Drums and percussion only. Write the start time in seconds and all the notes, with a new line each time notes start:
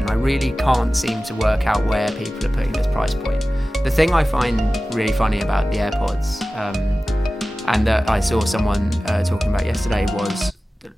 0.08 kick, closed hi-hat
0.41 closed hi-hat
0.74 closed hi-hat
1.08 snare, closed hi-hat
1.41 kick, closed hi-hat
1.74 kick, closed hi-hat
2.08 snare, closed hi-hat
2.25 closed hi-hat
2.41 closed hi-hat
2.74 kick, closed hi-hat
3.08 closed hi-hat
3.41 closed hi-hat
3.75 closed hi-hat
4.08 kick, closed hi-hat
4.41 kick, snare, closed hi-hat
4.59 kick
4.74 snare, closed hi-hat
4.92 closed hi-hat
5.08 closed hi-hat
5.41 kick, closed hi-hat
5.75 closed hi-hat
6.08 closed hi-hat
6.41 snare, closed hi-hat
6.74 kick, closed hi-hat
7.08 kick, closed hi-hat
7.41 snare, closed hi-hat
7.59 closed hi-hat
7.74 closed hi-hat
8.08 kick, closed hi-hat
8.25 closed hi-hat
8.41 closed hi-hat
8.59 kick
8.75 closed hi-hat
8.92 closed hi-hat
9.08 closed hi-hat
9.41 kick, closed hi-hat
9.59 closed hi-hat
9.74 kick, snare, closed hi-hat
9.92 kick, cross-stick
10.08 snare, closed hi-hat
10.19 snare
10.25 closed hi-hat
10.30 snare
10.41 snare, closed hi-hat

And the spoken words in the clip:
and I really can't seem to work out where people are putting this price point. The thing I find really funny about the AirPods, um, and that I saw someone uh, talking about yesterday, was